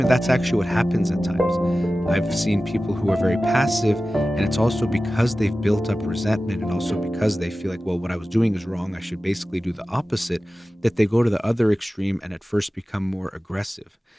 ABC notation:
X:1
M:3/4
L:1/8
Q:1/4=74
K:F
V:1 name="Upright piano"
d4 c2 | d3 e f2 | d4 A z | [F,,F,CDFAd]6- |
[F,,F,CDFAd]6 |]
V:2 name="Upright piano" clef=bass
(3B,,, F,, F (3F,, G,, F,, (3F F,, A | (3A,,, A,, F (3A,, B,, A,, (3F A,, A | (3D,, A,, F (3A,, B,, A,, (3F A,, A | z6 |
z6 |]